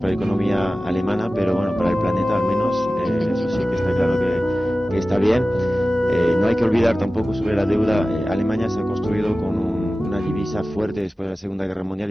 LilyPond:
<<
  \new Staff \with { instrumentName = "Alto saxophone" } { \time 4/4 \key b \phrygian \tempo 4 = 66 fis'4. d''8 c''4. b'8~ | b'4. a'8 b'4. dis'8 | e'4. fis'8 a'8 e'8 fis'8 r8 | }
  \new Staff \with { instrumentName = "Grand piano" } { \clef bass \time 4/4 \key b \phrygian a,,16 a,16 c'16 fis16 c'16 fis16 a,16 c'16 a,,16 a,16 c'16 fis16 c'16 fis16 a,16 c'16 | b,,16 fis,16 b16 fis16 dis'16 b16 fis,16 b16 b,,16 fis,16 b16 fis16 dis'16 b16 fis,16 b16 | c,16 g,16 b16 e16 e'16 b16 g,16 b16 a,,16 e,16 a16 e16 dis,16 dis16 a16 fis16 | }
>>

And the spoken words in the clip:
para la economía alemana, pero bueno, para el planeta al menos, eso sí que está claro que está bien. Eh, no hay que olvidar tampoco sobre la deuda. Eh, Alemania se ha construido con una divisa fuerte después de la Segunda Guerra Mundial